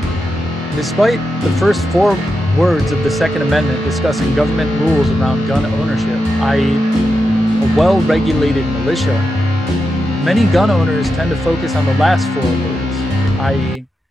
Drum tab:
CC |x---x---x---x---|x---x---x---x---|x---x---x---x---|x---x---x---x---|
SD |--------o-------|--------o-------|--------o--o--o-|--------o--o----|
FT |----------------|----------------|---------------o|----------------|
BD |o------------o--|o------------o--|o------------o--|o------------o--|

CC |x---x---x---x---|
SD |--------o--o----|
FT |----------------|
BD |o------------o--|